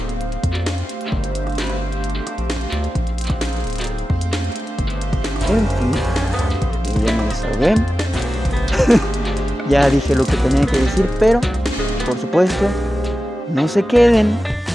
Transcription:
Already playing: D1 A#3 C4 D#4 G#4 C5 F5
0.09 closed hi-hat
0.21 A3, closed hi-hat
0.32 D4, closed hi-hat
0.42 F2 G4, kick, closed hi-hat
0.55 C5, closed hi-hat
0.66 snare, closed hi-hat
0.78 closed hi-hat
0.89 closed hi-hat
1.01 closed hi-hat
1.12 G1, kick
1.24 closed hi-hat
1.35 closed hi-hat
1.47 cross-stick, closed hi-hat
1.50 closed hi-hat
1.52 closed hi-hat
1.55 snare, closed hi-hat
1.58 closed hi-hat
1.61 closed hi-hat
1.64 closed hi-hat
1.67 cross-stick, closed hi-hat
1.70 closed hi-hat
1.92 closed hi-hat
2.04 closed hi-hat
2.10 closed hi-hat
2.27 cross-stick, closed hi-hat
2.38 A#1, closed hi-hat
2.50 snare, closed hi-hat
2.61 closed hi-hat
2.72 D2, closed hi-hat
2.84 closed hi-hat
2.95 A#1 A#3, kick, closed hi-hat
3.00 G#4
3.07 D#4, closed hi-hat
3.18 closed hi-hat
3.21 closed hi-hat
3.24 C5, closed hi-hat
3.27 kick, cross-stick, closed hi-hat
3.41 snare, closed hi-hat
3.45 closed hi-hat
3.49 closed hi-hat
3.53 closed hi-hat
3.56 closed hi-hat
3.60 D1, closed hi-hat
3.64 closed hi-hat
3.67 closed hi-hat
3.70 closed hi-hat
3.73 closed hi-hat
3.76 closed hi-hat
3.78 closed hi-hat
3.81 closed hi-hat
3.84 A3, closed hi-hat
3.87 closed hi-hat
3.98 closed hi-hat
4.04 D4 G4
4.10 F2, kick
4.21 closed hi-hat
4.28 C5
4.33 snare, closed hi-hat
4.44 closed hi-hat
4.52 closed hi-hat
4.56 closed hi-hat
4.60 closed hi-hat
4.67 closed hi-hat
4.78 G1, kick, closed hi-hat
4.90 closed hi-hat
5.01 closed hi-hat
5.13 kick, cross-stick, closed hi-hat
5.24 snare, closed hi-hat
5.36 cross-stick, closed hi-hat
5.47 closed hi-hat
5.59 closed hi-hat
5.70 closed hi-hat
5.82 closed hi-hat
5.93 cross-stick, closed hi-hat
6.04 A#1, closed hi-hat
6.16 snare, closed hi-hat
6.27 closed hi-hat
6.39 D2, closed hi-hat
6.50 closed hi-hat
6.62 A#1 A#3 D#4, kick, closed hi-hat
6.70 G#4 C5, closed hi-hat
6.85 closed hi-hat
6.88 closed hi-hat
6.90 closed hi-hat
6.93 kick, closed hi-hat
6.96 closed hi-hat
6.99 closed hi-hat
7.02 closed hi-hat
7.05 snare, closed hi-hat
7.08 closed hi-hat
7.19 cross-stick, closed hi-hat
7.30 D1, closed hi-hat
7.42 closed hi-hat
7.53 A3, closed hi-hat
7.62 C5, closed hi-hat
7.69 D4
7.76 F2, kick, closed hi-hat
7.86 G4, closed hi-hat
7.99 snare, closed hi-hat
8.11 closed hi-hat
8.14 closed hi-hat
8.16 closed hi-hat
8.19 closed hi-hat
8.22 closed hi-hat
8.34 closed hi-hat
8.45 G1, kick, closed hi-hat
8.57 closed hi-hat
8.68 closed hi-hat
8.79 kick, closed hi-hat
8.91 snare, closed hi-hat
9.02 cross-stick, closed hi-hat
9.14 closed hi-hat
9.25 closed hi-hat
9.37 closed hi-hat
9.48 closed hi-hat
9.60 cross-stick
9.71 A#1, closed hi-hat
9.82 snare, closed hi-hat
9.86 snare
9.90 snare, closed hi-hat
10.05 D2, closed hi-hat
10.08 closed hi-hat
10.11 closed hi-hat
10.14 closed hi-hat
10.17 closed hi-hat
10.20 closed hi-hat
10.22 closed hi-hat
10.25 A#1, kick, closed hi-hat
10.28 A#3, closed hi-hat
10.40 closed hi-hat
10.47 D#4
10.51 closed hi-hat
10.57 G#4, closed hi-hat
10.62 kick, cross-stick, closed hi-hat
10.68 C5 F5, closed hi-hat
10.74 snare, closed hi-hat
10.76 snare
10.79 snare
10.81 snare
10.83 snare, closed hi-hat
10.97 D1, closed hi-hat
11.08 closed hi-hat
11.12 closed hi-hat
11.16 closed hi-hat
11.20 A3, closed hi-hat
11.24 closed hi-hat
11.27 G4, closed hi-hat
11.31 D4, closed hi-hat
11.43 C2 C5, kick, closed hi-hat
11.54 closed hi-hat
11.66 snare, closed hi-hat
11.77 D1, closed hi-hat
11.89 closed hi-hat
12.00 cross-stick, closed hi-hat
12.04 cross-stick, closed hi-hat
12.08 C4 C5, cross-stick, closed hi-hat
13.95 A#3
14.04 D#4
14.16 C5
14.25 G#4

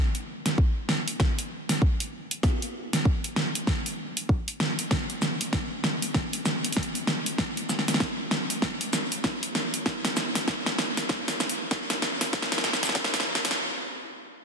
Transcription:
0.15 closed hi-hat
0.46 snare, closed hi-hat
0.58 kick
0.89 snare
1.08 closed hi-hat
1.20 kick, snare
1.39 closed hi-hat
1.69 snare, closed hi-hat
1.82 kick
2.00 closed hi-hat
2.31 closed hi-hat
2.43 kick, snare
2.62 closed hi-hat
2.93 snare, closed hi-hat
3.05 kick
3.24 closed hi-hat
3.36 snare
3.55 closed hi-hat
3.67 kick, snare
3.86 closed hi-hat
4.17 closed hi-hat
4.29 kick
4.48 closed hi-hat
4.60 snare
4.79 closed hi-hat
4.91 kick, snare
5.10 closed hi-hat
5.22 snare, shaker
5.41 closed hi-hat
5.53 kick, snare
5.84 snare
6.02 closed hi-hat
6.14 kick, snare
6.33 closed hi-hat
6.46 snare, shaker
6.64 closed hi-hat
6.72 closed hi-hat
6.77 kick, snare
6.83 closed hi-hat
6.95 closed hi-hat
7.07 snare
7.26 closed hi-hat
7.38 kick, snare
7.57 closed hi-hat
7.69 snare, shaker
7.79 snare
7.88 snare, closed hi-hat
7.94 snare
8.00 kick, snare
8.31 snare
8.50 closed hi-hat
8.62 kick, snare
8.81 closed hi-hat
8.93 snare, shaker
9.12 closed hi-hat
9.24 kick, snare
9.43 closed hi-hat
9.55 snare
9.74 closed hi-hat
9.86 kick, snare
10.05 snare, closed hi-hat
10.17 snare, shaker
10.35 snare, closed hi-hat
10.48 kick, snare
10.66 snare
10.78 snare
10.97 snare, closed hi-hat
11.09 kick, snare
11.28 snare, closed hi-hat
11.40 snare, shaker
11.49 closed hi-hat
11.71 kick, snare
11.90 snare, closed hi-hat
12.02 snare
12.21 snare, closed hi-hat
12.33 kick, snare
12.42 snare
12.52 snare, closed hi-hat
12.58 snare
12.64 snare, shaker
12.73 snare, shaker
12.83 snare, closed hi-hat, shaker
12.89 snare
12.95 kick, snare
13.04 snare
13.14 snare, closed hi-hat
13.20 snare
13.35 snare
13.45 snare, closed hi-hat
13.51 snare

